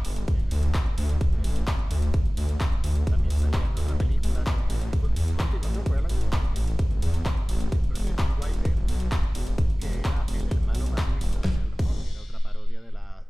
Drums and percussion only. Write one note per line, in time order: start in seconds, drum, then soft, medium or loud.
0.05 open hi-hat loud
0.05 ride medium
0.16 closed hi-hat medium
0.28 kick loud
0.28 closed hi-hat medium
0.28 ride medium
0.40 closed hi-hat soft
0.51 open hi-hat loud
0.51 ride medium
0.63 closed hi-hat medium
0.74 kick loud
0.74 clap loud
0.74 closed hi-hat medium
0.74 ride medium
0.86 closed hi-hat soft
0.98 open hi-hat loud
0.98 ride medium
1.09 closed hi-hat medium
1.21 kick loud
1.21 closed hi-hat medium
1.21 ride medium
1.33 closed hi-hat soft
1.44 open hi-hat loud
1.44 ride medium
1.56 closed hi-hat medium
1.67 kick loud
1.67 clap loud
1.67 closed hi-hat medium
1.67 ride medium
1.79 closed hi-hat soft
1.91 open hi-hat loud
1.91 ride medium
2.02 closed hi-hat medium
2.14 kick loud
2.14 closed hi-hat soft
2.14 ride medium
2.26 closed hi-hat soft
2.37 open hi-hat loud
2.37 ride medium
2.49 closed hi-hat soft
2.60 kick loud
2.60 clap loud
2.60 closed hi-hat soft
2.60 ride medium
2.72 closed hi-hat soft
2.84 open hi-hat loud
2.84 ride medium
2.95 closed hi-hat medium
3.07 kick loud
3.07 closed hi-hat medium
3.07 ride medium
3.19 closed hi-hat soft
3.30 open hi-hat loud
3.30 ride medium
3.42 closed hi-hat medium
3.54 kick loud
3.54 clap loud
3.54 closed hi-hat soft
3.54 ride medium
3.65 closed hi-hat soft
3.77 open hi-hat loud
3.77 ride medium
3.88 closed hi-hat medium
4.00 kick loud
4.00 closed hi-hat soft
4.00 ride medium
4.12 closed hi-hat soft
4.23 open hi-hat loud
4.23 ride medium
4.35 closed hi-hat soft
4.47 kick loud
4.47 clap loud
4.47 closed hi-hat soft
4.47 ride medium
4.58 closed hi-hat soft
4.70 open hi-hat loud
4.70 ride medium
4.82 closed hi-hat medium
4.93 kick loud
4.93 closed hi-hat soft
4.93 ride medium
5.05 closed hi-hat soft
5.16 open hi-hat loud
5.16 ride medium
5.28 closed hi-hat medium
5.40 kick loud
5.40 clap loud
5.40 closed hi-hat medium
5.40 ride medium
5.51 closed hi-hat soft
5.63 open hi-hat loud
5.63 ride medium
5.75 closed hi-hat medium
5.86 kick loud
5.86 closed hi-hat medium
5.86 ride medium
5.98 closed hi-hat soft
6.09 open hi-hat loud
6.09 ride medium
6.21 closed hi-hat medium
6.33 kick loud
6.33 clap loud
6.33 closed hi-hat medium
6.33 ride medium
6.44 closed hi-hat soft
6.56 open hi-hat loud
6.56 ride medium
6.68 closed hi-hat medium
6.79 kick loud
6.79 closed hi-hat medium
6.79 ride medium
6.91 closed hi-hat soft
7.02 open hi-hat loud
7.02 ride medium
7.14 closed hi-hat medium
7.26 kick loud
7.26 clap loud
7.26 closed hi-hat medium
7.26 ride medium
7.37 closed hi-hat soft
7.49 open hi-hat loud
7.49 ride medium
7.61 closed hi-hat medium
7.72 kick loud
7.72 closed hi-hat medium
7.72 ride medium
7.84 closed hi-hat soft
7.95 open hi-hat loud
7.95 ride medium
8.07 closed hi-hat medium
8.19 kick loud
8.19 clap loud
8.19 closed hi-hat medium
8.19 ride medium
8.30 closed hi-hat soft
8.42 open hi-hat loud
8.42 ride medium
8.54 closed hi-hat medium
8.65 kick loud
8.65 closed hi-hat medium
8.65 ride medium
8.77 closed hi-hat soft
8.88 open hi-hat loud
8.88 ride medium
9.00 closed hi-hat medium
9.12 kick loud
9.12 clap loud
9.12 closed hi-hat medium
9.12 ride medium
9.23 closed hi-hat soft
9.35 open hi-hat loud
9.35 ride medium
9.47 closed hi-hat medium
9.58 kick loud
9.58 closed hi-hat medium
9.58 ride medium
9.70 closed hi-hat soft
9.82 open hi-hat loud
9.82 ride medium
9.93 closed hi-hat medium
10.05 kick loud
10.05 clap loud
10.05 closed hi-hat medium
10.05 ride medium
10.16 closed hi-hat soft
10.28 open hi-hat loud
10.28 ride medium
10.40 closed hi-hat medium
10.51 kick loud
10.51 closed hi-hat medium
10.51 ride medium
10.63 closed hi-hat soft
10.75 open hi-hat loud
10.75 ride medium
10.86 closed hi-hat medium
10.98 kick loud
10.98 clap loud
10.98 closed hi-hat medium
10.98 ride medium
11.10 closed hi-hat soft
11.21 open hi-hat loud
11.21 ride medium
11.33 closed hi-hat medium
11.44 kick loud
11.44 snare medium
11.79 kick loud
11.79 crash medium